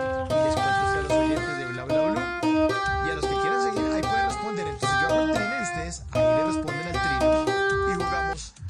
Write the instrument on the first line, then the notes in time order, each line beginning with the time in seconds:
twelve-string acoustic guitar
Already playing: C4
0.30 D#4
0.57 G4
1.10 D#4
1.36 F4
1.90 D#4
2.16 F4
2.43 D#4
2.69 G4
3.23 G4
3.76 D#4
4.03 G4
4.30 G#4
4.83 G4
5.09 D#4
5.35 F4
6.15 D#4
6.68 F4
6.94 G4
7.21 D#4
7.47 G4
8.00 G4